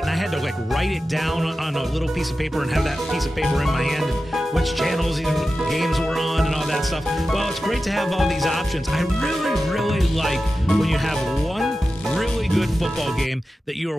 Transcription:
0.02 upright bass F#2, steel pan F#5, cross-stick, closed hi-hat
0.10 steel pan F#5
0.18 steel pan F#5
0.24 ukulele F#4 A4 C#5, steel pan F#5, closed hi-hat
0.33 ukulele F#4 A4, steel pan F#5, cross-stick, closed hi-hat
0.37 ukulele C#5, steel pan F#5
0.48 steel pan F#5, closed hi-hat
0.56 steel pan F#5
0.70 upright bass B1, ukulele F#4 A4 C#5, steel pan G#5, cross-stick, closed hi-hat
0.82 closed hi-hat
0.93 upright bass E2, closed hi-hat
1.16 ukulele E4 G#4 B4, cross-stick, closed hi-hat
1.27 upright bass E2, ukulele E4 G#4 B4, steel pan E5, closed hi-hat
1.39 steel pan E5, closed hi-hat
1.50 cross-stick
1.62 closed hi-hat
1.73 ukulele E4 G#4 B4, steel pan E5, closed hi-hat
1.84 upright bass B1, steel pan D#5, cross-stick, closed hi-hat
2.06 ukulele D#4 F#4 B4, closed hi-hat
2.18 ukulele D#4 F#4 B4, cross-stick, closed hi-hat
2.30 closed hi-hat
2.52 upright bass D#2, ukulele D#4 F#4 B4, closed hi-hat
2.64 closed hi-hat
2.75 upright bass E2, steel pan G#4 E5, kick, crash, long guiro
2.97 ukulele E4 G#4 B4, cross-stick, closed hi-hat
3.08 ukulele E4 G#4 B4, steel pan A4 F#5, closed hi-hat
3.20 kick, closed hi-hat, short guiro
3.42 upright bass E3, ukulele E4 G#4 B4, steel pan B4 G#5, closed hi-hat, short guiro
3.55 upright bass E2, cross-stick, closed hi-hat
3.65 steel pan E5 C#6, kick, closed hi-hat, long guiro
3.77 ukulele E4 G#4 B4
3.88 cross-stick, closed hi-hat, short guiro
3.99 ukulele E4 G#4 B4, steel pan D#5 B5, closed hi-hat
4.11 kick, closed hi-hat, short guiro
4.33 ukulele E4 G#4 B4, steel pan B4 G#5, closed hi-hat
4.45 closed hi-hat
4.56 upright bass E2, steel pan B4 F#5, kick, closed hi-hat, long guiro
4.78 ukulele E4 G#4 B4, steel pan G#4 E5, cross-stick, closed hi-hat
4.90 ukulele E4 G#4 B4, closed hi-hat
5.01 kick, closed hi-hat, short guiro
5.24 upright bass E3, ukulele E4 G#4 B4, horn section D#5, closed hi-hat, short guiro
5.36 upright bass E2, cross-stick, closed hi-hat
5.47 horn section E5, kick, closed hi-hat, long guiro
5.58 ukulele E4 G#4 B4
5.69 cross-stick, closed hi-hat, short guiro
5.81 ukulele E4 G#4 B4, closed hi-hat
5.92 horn section E5, kick, closed hi-hat, short guiro
6.15 ukulele E4 G#4 B4, closed hi-hat
6.27 closed hi-hat
6.37 upright bass E2, steel pan G#4 E5, kick, closed hi-hat, long guiro
6.60 ukulele E4 G#4 C#5, cross-stick, closed hi-hat
6.71 ukulele E4 G#4 C#5, steel pan A4 F#5, closed hi-hat
6.83 kick, closed hi-hat, short guiro
7.05 upright bass E3, ukulele E4 G#4 C#5, steel pan B4 G#5, closed hi-hat, short guiro
7.17 upright bass E2, cross-stick, closed hi-hat
7.28 steel pan E5 C#6, kick, closed hi-hat, long guiro
7.39 ukulele E4 G#4 C#5
7.51 cross-stick, closed hi-hat, short guiro
7.62 ukulele E4 G#4 C#5, steel pan D#5 B5, closed hi-hat
7.74 kick, closed hi-hat, short guiro
7.96 ukulele E4 G#4 C#5, steel pan C#5 A5, closed hi-hat
8.08 closed hi-hat
8.19 upright bass E2, steel pan C#5 G#5, kick, closed hi-hat, long guiro
8.31 cross-stick
8.41 ukulele E4 G#4 C#5, steel pan B4 G#5, cross-stick, closed hi-hat
8.53 ukulele E4 G#4 C#5, closed hi-hat
8.64 kick, closed hi-hat, short guiro
8.87 upright bass E3, ukulele E4 G#4 C#5, horn section C#5, cross-stick, closed hi-hat, short guiro
8.99 upright bass E2, closed hi-hat
9.09 horn section E5, kick, closed hi-hat, long guiro
9.22 ukulele E4 G#4 C#5
9.32 horn section D#5, cross-stick, closed hi-hat, short guiro
9.44 ukulele E4 G#4 C#5, closed hi-hat
9.55 horn section C#5, kick, snare, short guiro
9.77 ukulele E4 G#4 C#5, horn section C#5, mid tom
9.89 floor tom
10.00 upright bass A1, kick, closed hi-hat, crash, long guiro
10.23 ukulele E4 A4 C#5, steel pan C#5 A5, cross-stick, closed hi-hat
10.35 ukulele E4 A4 C#5, closed hi-hat
10.46 kick, closed hi-hat, short guiro
10.69 upright bass A2, ukulele E4 A4 C#5, steel pan E5 C#6, closed hi-hat, short guiro
10.80 upright bass A1, cross-stick, closed hi-hat
10.91 steel pan E5 B5, kick, closed hi-hat, long guiro
11.03 ukulele E4 A4 C#5
11.14 steel pan C#5 A5, cross-stick, closed hi-hat, short guiro
11.25 ukulele E4 A4 C#5, closed hi-hat
11.36 kick, closed hi-hat, short guiro
11.59 ukulele E4 A4 C#5, steel pan B4 G#5, closed hi-hat
11.71 closed hi-hat
11.82 upright bass A1, kick, closed hi-hat, long guiro
12.04 ukulele E4 A4 E5, steel pan C#5 A5, cross-stick, closed hi-hat
12.15 ukulele E4 A4 C#5, closed hi-hat
12.27 kick, closed hi-hat, short guiro
12.49 upright bass A2, ukulele E4 A4 C#5, closed hi-hat, short guiro
12.62 upright bass A1, cross-stick, closed hi-hat
12.72 kick, closed hi-hat, long guiro
12.83 ukulele E4 A4 C#5
12.96 cross-stick, closed hi-hat, short guiro
13.06 ukulele E4 A4 C#5, closed hi-hat
13.18 kick, closed hi-hat, short guiro

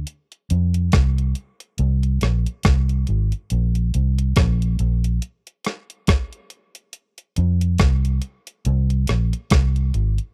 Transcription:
0.07 closed hi-hat
0.32 closed hi-hat
0.50 fingered electric bass F2, closed hi-hat
0.74 closed hi-hat
0.92 fingered electric bass C2, kick, cross-stick, closed hi-hat
1.18 closed hi-hat
1.35 closed hi-hat
1.60 closed hi-hat
1.78 fingered electric bass C2, closed hi-hat
2.03 closed hi-hat
2.21 fingered electric bass A#1, cross-stick, closed hi-hat
2.46 closed hi-hat
2.63 fingered electric bass C2, kick, cross-stick, closed hi-hat
2.89 closed hi-hat
3.07 fingered electric bass G#1, closed hi-hat
3.32 closed hi-hat
3.50 fingered electric bass A#1, closed hi-hat
3.75 closed hi-hat
3.94 fingered electric bass C2, closed hi-hat
4.19 closed hi-hat
4.36 fingered electric bass A#1, kick, cross-stick, closed hi-hat
4.62 closed hi-hat
4.79 fingered electric bass A#1, closed hi-hat
5.04 closed hi-hat
5.22 closed hi-hat
5.47 closed hi-hat
5.65 cross-stick, closed hi-hat
5.90 closed hi-hat
6.07 kick, cross-stick, closed hi-hat
6.33 closed hi-hat
6.50 closed hi-hat
6.75 closed hi-hat
6.93 closed hi-hat
7.18 closed hi-hat
7.36 fingered electric bass F2, closed hi-hat
7.61 closed hi-hat
7.78 fingered electric bass C2, kick, cross-stick, closed hi-hat
8.05 closed hi-hat
8.22 closed hi-hat
8.47 closed hi-hat
8.65 fingered electric bass C2, closed hi-hat
8.90 closed hi-hat
9.07 fingered electric bass A#1, cross-stick, closed hi-hat
9.33 closed hi-hat
9.50 fingered electric bass C2, kick, cross-stick, closed hi-hat
9.76 closed hi-hat
9.94 fingered electric bass G#1, closed hi-hat
10.18 closed hi-hat

